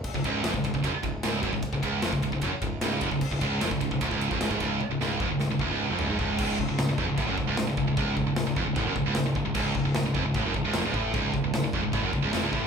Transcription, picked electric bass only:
X:1
M:4/4
L:1/16
Q:1/4=151
K:C#
V:1 name="Picked electric bass" clef=bass
z C,,, C,,,2 E,,, C,,, C,,, C,,, F,,, z C,,,2 C,,,2 F,,, C,,, | z C,,, C,,,2 E,,, C,,, C,,, C,,, F,,, z C,,,2 C,,,2 F,,, C,,, | z C,,, C,,,2 E,,, C,,, C,,, C,,, =D,,, C,,,2 E,,, C,,, G,,, C,,,2 | z C,,, C,,,2 E,,, C,,, C,,, C,,, =D,,, C,,,2 E,,, C,,, G,,, C,,,2 |
C,,,2 C,,, C,,, C,,, C,,, E,,, C,,, =A,,, F,,, C,,, C,,, C,,, C,,, C,,, C,,, | C,,,2 C,,, C,,, C,,, C,,, E,,, C,,, =A,,, F,,, C,,, C,,, C,,, C,,, C,,, C,,, | C,,,2 C,,, C,,, C,,, C,,, E,,, C,,, =A,,, F,,, C,,, C,,, E,,, C,,, A,,,2 | C,,,2 C,,, C,,, C,,, C,,, E,,, C,,, =A,,, F,,, C,,, C,,, E,,, C,,, A,,,2 |]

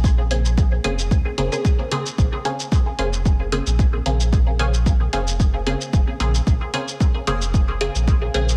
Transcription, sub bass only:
X:1
M:4/4
L:1/16
Q:"Swing 16ths" 1/4=112
K:Bbm
V:1 name="Sub bass" clef=bass
B,,,6 F,,,2 D,, z F,,, z4 z | B,,, z4 z F,,,4- F,,, B,,,3 B,,,2- | B,,,6 F,,,4- F,,, z F,,, z B,,, z | B,,, z4 z F,,,4- F,,, B,,,3 B,,,2 |]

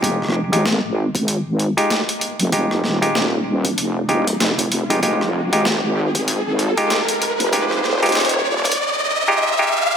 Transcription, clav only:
X:1
M:4/4
L:1/16
Q:"Swing 16ths" 1/4=96
K:Fm
V:1 name="Clav"
[A,EFG]2 z [A,EFG] z6 z [A,EFG]2 z3 | [A,EFG]3 [A,EFG]2 z4 z [A,EFG] z4 [A,EFG] | [A,EFG]2 z [A,EFG] z6 z [A,EFG]2 z3 | [A,EFG]3 [A,EFG]2 z6 [A,EFG]2 [A,EFG]3 |]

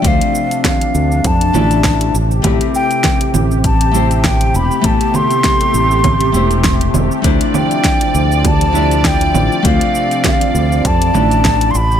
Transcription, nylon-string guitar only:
X:1
M:4/4
L:1/8
Q:"Swing 16ths" 1/4=100
K:Ddor
V:1 name="Nylon-string guitar"
[A,CDFc]4- [A,CDFc] [A,DEFd]2 z | [A,CEGB]4- [A,CEGB] [A,CEGc]3 | [A,B,CEG]4- [A,B,CEG] [A,CEGc]3 | [A,DEFc]4- [A,DEFc] [A,DEFd]3 |
[A,CDFc]4- [A,CDFc] [A,DEFd]2 z |]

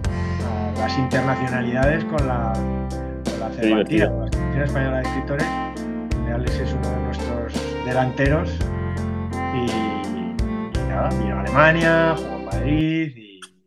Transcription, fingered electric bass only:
X:1
M:6/8
L:1/8
Q:3/8=56
K:F
V:1 name="Fingered electric bass" clef=bass
F,,,4- F,,, B,,, | C,,4- C,, B,,, | C,,4- C,, C,, | D,,4- D,, E,, |
F,,,4- F,,, B,,, | C,,4- C,, B,,, |]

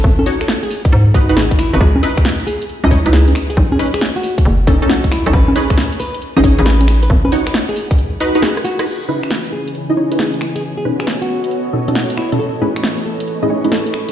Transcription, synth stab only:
X:1
M:4/4
L:1/16
Q:"Swing 16ths" 1/4=136
K:C#m
V:1 name="Synth stab"
z2 [DFc] z6 z [DFB] [DFB] z3 [DFB] | z2 [DEB] z6 [DEd] [DEc] [DEB]3 z2 | z2 [CDB] z6 z [CDA] [CDA] z3 [CDA] | z2 [CDGB] z6 [CDGd] [CDGc] [CDGB]4- [CDGB] |
z2 [DFc] z6 z [DFB] [DFB] z3 [DFB] | z2 [C,DEB] z6 [C,DEd] [C,DEc] [C,DEB]3 z2 | z2 [B,,CDB] z6 z [B,,CDA] [B,,CDA] z3 [B,,CDA] | z2 [A,,CDEGB] z6 [A,,CDEGd] [A,,CDEGc] [A,,CDEGB]4- [A,,CDEGB] |]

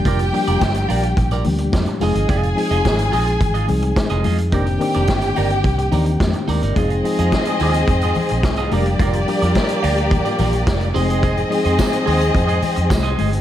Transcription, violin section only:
X:1
M:4/4
L:1/8
Q:1/4=107
K:Fdor
V:1 name="Violin section"
[Gg]6 z [Aa]- | [Aa]6- [Aa] z | [Gg]6- [Gg] z | [CAe]6- [CAe] [B,Gd]- |
[B,Gd]6- [B,Gd] [CAe]- | [CAe]8 |]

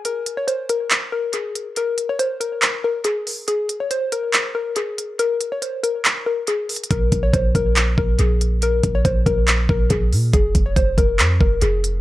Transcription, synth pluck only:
X:1
M:4/4
L:1/16
Q:1/4=140
K:Bbm
V:1 name="Synth pluck"
B3 d c2 B4 B2 A4 | B3 d c2 B4 B2 A4 | A3 d c2 B4 B2 A4 | B3 d c2 B4 B2 A4 |
B3 d c2 B4 B2 A4 | B3 d c2 B4 B2 A4 | A3 d c2 B4 B2 A4 |]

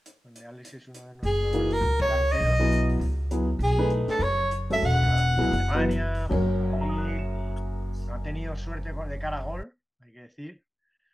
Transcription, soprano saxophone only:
X:1
M:4/4
L:1/8
Q:"Swing" 1/4=196
K:F#mix
V:1 name="Soprano saxophone"
z8 | G3 A2 c2 d- | d3 z4 z | G2 z =A c2 z e |
f6 z2 | z8 | z8 |]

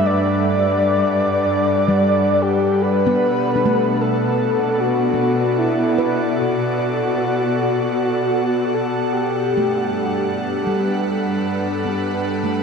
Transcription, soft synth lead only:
X:1
M:4/4
L:1/8
Q:1/4=76
K:Bphr
V:1 name="Soft synth lead"
d6 G B- | B2 A2 F2 E2 | F6 A G- | G2 z6 |]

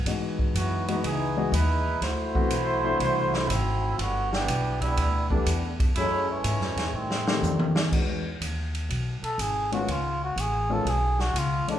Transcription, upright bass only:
X:1
M:4/4
L:1/8
Q:"Swing" 1/4=122
K:E
V:1 name="Upright bass" clef=bass
G,,2 F,,2 C,,2 D,,2 | =D,,2 B,,,2 =C,,2 G,,,2 | =G,,,2 B,,,2 =D,,2 E,,2 | F,,2 (3G,, F,, E,, A,,2 =F,,2 |
E,,2 D,,2 B,,, z G,,,2 | C,,2 A,,,2 B,,,2 C,, z |]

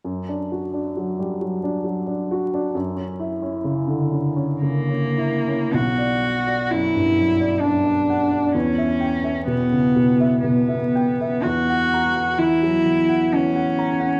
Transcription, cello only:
X:1
M:3/4
L:1/8
Q:1/4=65
K:Bm
V:1 name="Cello"
z6 | z4 ^A,2 | F2 E2 D2 | C2 B,2 B,2 |
F2 E2 C2 |]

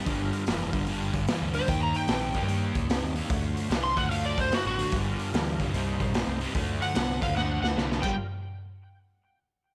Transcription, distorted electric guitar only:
X:1
M:4/4
L:1/8
Q:"Swing" 1/4=148
K:Gm
V:1 name="Distorted electric guitar" clef=bass
[G,,D,]2 [G,,=E,] [G,,D,] [G,,D,]2 [G,,E,] [G,,D,] | [E,B,]2 [E,C] [E,B,] [E,B,]2 [E,C] [E,B,] | [D,A,]2 [D,=B,] [D,A,] [D,A,]2 [D,B,] [D,A,] | [G,,D,]2 [G,,=E,] [G,,D,] [C,G,]2 [C,A,] [C,G,] |
[D,A,]2 [D,=B,] [D,A,] [D,A,]2 [D,B,] [G,,D,G,] | z8 |]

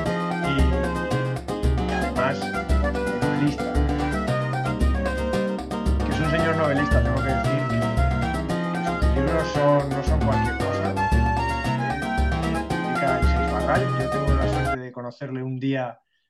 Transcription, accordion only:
X:1
M:4/4
L:1/16
Q:1/4=114
K:Fm
V:1 name="Accordion"
e2 g f e d c4 z4 a f | =e2 g f e =d =B4 z4 g e | e2 g f e d c4 z4 g =e- | =e3 =d3 f2 e4 f2 g e |
e2 g f e d c4 z4 =a ^f | e2 g =a3 b3 _a g4 =e a | g2 f4 e8 g f |]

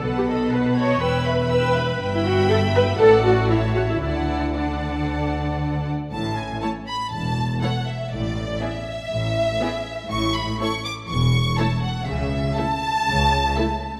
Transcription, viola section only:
X:1
M:4/4
L:1/16
Q:1/4=121
K:D
V:1 name="Viola section"
z G A2 B2 c2 B4 B4 | z E F2 A2 B2 A2 F2 E2 F E | E4 D8- D2 z2 | [K:A] z4 [A,E]4 z4 [A,E]4 |
z4 [B,E]4 z4 [B,E]4 | z4 [A,E]4 z4 [A,E]4 | z4 [A,E]4 z4 [A,E]4 |]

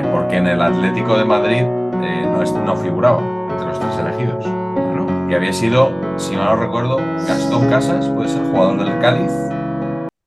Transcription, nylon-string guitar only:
X:1
M:4/4
L:1/8
Q:1/4=95
K:A
V:1 name="Nylon-string guitar" clef=bass
B,,2 F, A, B,,2 F, ^D | A,,2 F, A, A,,2 F, C | F,,2 E, A, F,,2 E, C | C,2 E, B, C,2 E, C |]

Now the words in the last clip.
Eh, porque en el Atlético de Madrid no, es- no figuraba entre los tres elegidos. Ah, no. Y había sido, si mal no recuerdo, Gastón Casas, puede ser, jugador del Cádiz.